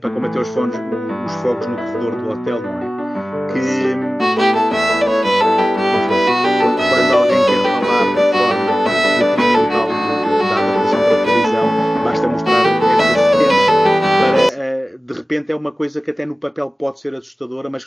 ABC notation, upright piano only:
X:1
M:6/8
L:1/8
Q:3/8=116
K:Amix
V:1 name="Upright piano"
A,, E, A, B, E B, | G,, E, G, B, E B, | B,, F, B, D F D | G,, D, B, D G D |
A,, [A,B,E] [A,B,E] E,, [A,B,E] [A,B,E] | G,, [G,B,E] [G,B,E] G,, [G,B,E] [G,B,E] | B,, [F,B,D] [F,B,D] F,, [F,B,D] [F,B,D] | G,, [G,B,D] [G,B,D] D,, [G,B,D] [G,B,D] |
G,, [G,B,D] [G,B,D] D,, [G,B,D] [G,B,D] | D,, [F,A,D] [F,A,D] A,,, [F,A,D] [F,A,D] | G,, [G,B,D] [G,B,D] D,, [G,B,D] [G,B,D] | A,, [E,A,C] [E,A,C] E,, [E,A,C] [E,A,C] |
A,, [E,A,B,] [E,A,B,] E,, [E,A,B,] [E,A,B,] | G,, [E,G,B,] [E,G,B,] G,, [E,G,B,] [E,G,B,] |]